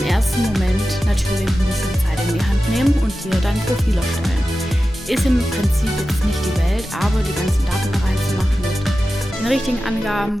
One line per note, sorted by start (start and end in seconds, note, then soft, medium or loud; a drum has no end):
0.00 1.90 D3 medium
0.00 1.90 D4 medium
0.09 0.30 G1 loud
0.09 1.92 B2 medium
0.09 1.92 G3 medium
0.09 1.92 G4 medium
0.09 0.30 G4 medium
0.09 0.30 B4 medium
0.09 0.30 D5 medium
0.09 kick loud
0.09 closed hi-hat medium
0.09 ride medium
0.09 cabasa medium
0.21 closed hi-hat soft
0.21 cabasa soft
0.33 0.65 G1 loud
0.33 0.46 G4 loud
0.33 0.46 B4 medium
0.33 0.46 G5 loud
0.33 open hi-hat loud
0.44 cross-stick medium
0.44 closed hi-hat soft
0.44 cabasa medium
0.56 kick loud
0.56 snare loud
0.56 closed hi-hat soft
0.56 ride medium
0.56 cabasa medium
0.67 0.99 G1 loud
0.67 0.99 G4 medium
0.67 0.99 B4 medium
0.67 0.99 D5 medium
0.67 cross-stick medium
0.67 closed hi-hat soft
0.67 cabasa soft
0.79 open hi-hat loud
0.90 closed hi-hat soft
0.90 cabasa medium
1.02 1.23 G1 loud
1.02 1.15 G4 medium
1.02 1.15 B4 medium
1.02 1.15 D5 loud
1.02 kick loud
1.02 closed hi-hat soft
1.02 ride medium
1.02 cabasa medium
1.13 snare soft
1.13 closed hi-hat soft
1.13 cabasa soft
1.25 1.57 G1 loud
1.25 1.38 G4 medium
1.25 1.38 B4 medium
1.25 1.38 D5 medium
1.25 open hi-hat loud
1.37 closed hi-hat soft
1.37 cabasa medium
1.48 kick loud
1.48 snare loud
1.48 closed hi-hat medium
1.48 ride medium
1.48 cabasa medium
1.59 1.92 G1 loud
1.59 1.91 G4 loud
1.59 1.91 B4 medium
1.59 1.91 D5 loud
1.59 closed hi-hat soft
1.59 cabasa soft
1.71 open hi-hat loud
1.83 cross-stick medium
1.83 open hi-hat medium
1.83 cabasa medium
1.94 2.15 A1 loud
1.94 3.77 C#3 medium
1.94 5.60 E3 medium
1.94 3.77 A3 medium
1.94 5.60 E4 medium
1.94 2.14 E4 medium
1.94 2.14 A4 medium
1.94 3.77 A4 medium
1.94 2.14 C#5 medium
1.94 kick loud
1.94 closed hi-hat soft
1.94 ride medium
1.94 cabasa medium
2.06 closed hi-hat soft
2.06 cabasa soft
2.17 2.50 A1 loud
2.17 2.30 E4 loud
2.17 2.30 A4 medium
2.17 2.30 F#5 loud
2.17 open hi-hat loud
2.29 cross-stick medium
2.29 closed hi-hat medium
2.29 cabasa medium
2.40 kick loud
2.40 snare loud
2.40 closed hi-hat soft
2.40 ride medium
2.40 cabasa medium
2.52 2.84 A1 loud
2.52 2.84 E4 medium
2.52 2.84 A4 medium
2.52 2.84 C#5 medium
2.52 cross-stick medium
2.52 closed hi-hat soft
2.52 cabasa soft
2.63 open hi-hat loud
2.75 open hi-hat medium
2.75 cabasa medium
2.86 2.97 A1 loud
2.86 3.00 E4 medium
2.86 3.00 A4 medium
2.86 3.00 C#5 loud
2.86 kick loud
2.86 closed hi-hat medium
2.86 ride medium
2.86 cabasa medium
2.98 closed hi-hat soft
2.98 cabasa soft
3.10 open hi-hat loud
3.21 closed hi-hat soft
3.21 cabasa medium
3.33 3.65 A1 medium
3.33 3.65 E4 medium
3.33 3.65 A4 medium
3.33 3.64 E5 medium
3.33 3.65 E5 medium
3.33 kick loud
3.33 snare loud
3.33 closed hi-hat medium
3.33 ride medium
3.33 cabasa medium
3.44 closed hi-hat soft
3.44 cabasa soft
3.56 open hi-hat loud
3.67 3.76 A1 loud
3.67 3.76 E4 medium
3.67 3.76 A4 medium
3.67 3.76 B4 loud
3.67 cross-stick medium
3.67 closed hi-hat medium
3.67 cabasa medium
3.79 4.00 E2 medium
3.79 5.62 B2 medium
3.79 5.62 G#3 medium
3.79 3.99 E4 medium
3.79 3.99 G#4 medium
3.79 5.62 G#4 medium
3.79 3.99 B4 medium
3.79 kick loud
3.79 closed hi-hat medium
3.79 ride medium
3.79 cabasa medium
3.90 closed hi-hat soft
3.90 cabasa soft
4.02 4.34 E2 loud
4.02 4.15 E4 loud
4.02 4.15 G#4 medium
4.02 4.15 D5 loud
4.02 open hi-hat loud
4.13 cross-stick medium
4.13 closed hi-hat medium
4.13 cabasa medium
4.25 kick loud
4.25 snare loud
4.25 closed hi-hat medium
4.25 ride medium
4.25 cabasa medium
4.36 4.69 E2 loud
4.36 4.68 E4 medium
4.36 4.68 G#4 medium
4.36 4.68 B4 medium
4.36 cross-stick medium
4.36 closed hi-hat soft
4.36 cabasa soft
4.48 open hi-hat loud
4.60 closed hi-hat soft
4.60 cabasa medium
4.71 4.82 E2 loud
4.71 4.84 E4 medium
4.71 4.84 G#4 medium
4.71 4.84 B4 medium
4.71 kick loud
4.71 closed hi-hat medium
4.71 ride medium
4.71 cabasa medium
4.83 snare soft
4.83 closed hi-hat soft
4.83 cabasa soft
4.94 open hi-hat loud
5.06 closed hi-hat medium
5.06 cabasa medium
5.17 5.50 E2 medium
5.17 5.49 E4 medium
5.17 5.49 G#4 medium
5.17 5.49 C#5 medium
5.17 kick loud
5.17 snare loud
5.17 closed hi-hat medium
5.17 ride medium
5.17 cabasa medium
5.29 closed hi-hat soft
5.29 cabasa soft
5.40 open hi-hat loud
5.52 5.61 E2 loud
5.52 5.61 E4 medium
5.52 5.61 G#4 medium
5.52 5.61 B4 loud
5.52 cross-stick medium
5.52 open hi-hat medium
5.52 cabasa medium
5.63 5.84 D2 loud
5.63 7.46 A2 medium
5.63 7.46 D3 medium
5.63 7.46 F#3 medium
5.63 9.29 D4 medium
5.63 7.46 F#4 medium
5.63 5.84 F#4 medium
5.63 5.84 A4 medium
5.63 5.84 D5 medium
5.63 kick loud
5.63 closed hi-hat medium
5.63 ride medium
5.63 cabasa medium
5.75 closed hi-hat soft
5.75 cabasa soft
5.86 6.19 D2 medium
5.86 5.99 F#4 loud
5.86 6.00 A4 medium
5.86 5.99 F#5 loud
5.86 6.00 F#5 loud
5.86 open hi-hat loud
5.98 cross-stick medium
5.98 closed hi-hat medium
5.98 cabasa medium
6.10 kick loud
6.10 snare loud
6.10 closed hi-hat medium
6.10 ride medium
6.10 cabasa medium
6.21 6.53 D2 loud
6.21 6.53 F#4 medium
6.21 6.53 A4 medium
6.21 6.53 D5 medium
6.21 cross-stick medium
6.21 closed hi-hat soft
6.21 cabasa soft
6.33 open hi-hat loud
6.44 open hi-hat medium
6.44 cabasa medium
6.56 6.66 D2 loud
6.56 6.69 F#4 medium
6.56 6.69 A4 medium
6.56 6.69 D5 loud
6.56 kick loud
6.56 closed hi-hat medium
6.56 ride medium
6.56 cabasa medium
6.67 closed hi-hat soft
6.67 cabasa soft
6.79 open hi-hat loud
6.90 closed hi-hat medium
6.90 cabasa medium
7.02 7.34 D2 medium
7.02 7.34 F#4 medium
7.02 7.34 A4 medium
7.02 7.34 E5 medium
7.02 kick loud
7.02 snare loud
7.02 closed hi-hat medium
7.02 ride medium
7.02 cabasa medium
7.13 closed hi-hat soft
7.13 cabasa soft
7.25 open hi-hat loud
7.36 7.46 D2 medium
7.36 7.45 F#4 medium
7.36 7.45 A4 medium
7.36 7.45 B4 loud
7.36 cross-stick medium
7.36 closed hi-hat medium
7.36 cabasa medium
7.48 7.69 G1 loud
7.48 9.31 B2 medium
7.48 9.31 D3 medium
7.48 9.31 G3 medium
7.48 9.31 G4 medium
7.48 7.68 G4 medium
7.48 7.68 B4 medium
7.48 7.68 D5 medium
7.48 kick loud
7.48 closed hi-hat medium
7.48 ride medium
7.48 cabasa medium
7.60 closed hi-hat soft
7.60 cabasa soft
7.71 8.03 G1 loud
7.71 7.84 G4 loud
7.71 7.84 B4 medium
7.71 7.84 G5 loud
7.71 open hi-hat loud
7.83 cross-stick medium
7.83 closed hi-hat medium
7.83 cabasa medium
7.94 kick loud
7.94 snare loud
7.94 closed hi-hat medium
7.94 ride medium
7.94 cabasa medium
8.06 8.38 G1 loud
8.06 8.38 G4 medium
8.06 8.38 B4 medium
8.06 8.38 D5 medium
8.06 cross-stick medium
8.06 closed hi-hat soft
8.06 cabasa soft
8.17 open hi-hat loud
8.29 closed hi-hat medium
8.29 cabasa medium
8.40 8.61 G1 loud
8.40 8.53 G4 medium
8.40 8.53 B4 medium
8.40 8.53 D5 loud
8.40 8.53 D5 medium
8.40 kick loud
8.40 closed hi-hat medium
8.40 ride medium
8.40 cabasa medium
8.52 snare soft
8.52 closed hi-hat soft
8.52 cabasa soft
8.63 8.96 G1 loud
8.63 8.76 G4 medium
8.63 8.76 B4 medium
8.63 8.76 D5 medium
8.63 open hi-hat loud
8.75 closed hi-hat medium
8.75 cabasa medium
8.86 9.34 D5 loud
8.86 kick loud
8.86 snare loud
8.86 closed hi-hat medium
8.86 ride medium
8.86 cabasa medium
8.98 9.30 G1 loud
8.98 9.30 G4 medium
8.98 9.30 B4 medium
8.98 9.30 D5 loud
8.98 closed hi-hat soft
8.98 cabasa soft
9.10 open hi-hat loud
9.21 cross-stick medium
9.21 open hi-hat medium
9.21 cabasa medium
9.31 10.29 A2 medium
9.31 10.29 C#3 medium
9.31 10.29 E3 medium
9.31 10.29 A3 medium
9.31 10.29 C#4 medium
9.31 10.29 E4 medium
9.31 10.29 A4 medium
9.31 10.29 C#5 medium
9.31 9.56 E5 loud
9.31 crash medium
9.31 downlifter medium
9.56 9.99 C#5 loud
10.02 10.29 B4 loud